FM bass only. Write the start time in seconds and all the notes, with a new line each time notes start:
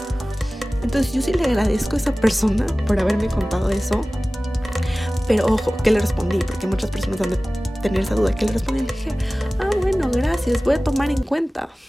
0.20 G1
0.82 F1
1.03 G1
1.44 A#1
1.86 A1
2.48 G1
2.68 D2
3.20 C2
3.51 C2
4.13 G1
4.34 C2
4.75 E2
5.79 G1
6.00 E2
6.82 G1
7.44 F1
7.65 G1
8.06 A#1
8.48 A1
9.10 G1
9.30 C2
9.93 G1
10.13 C2
10.75 G1
10.96 C2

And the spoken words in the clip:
Entonces yo sí le agradezco a esa persona por haberme contado eso. Pero ojo, ¿qué le respondí? Porque muchas personas han de tener esa duda. ¿Qué le respondí? Le dije, ah, bueno, gracias, voy a tomar en cuenta.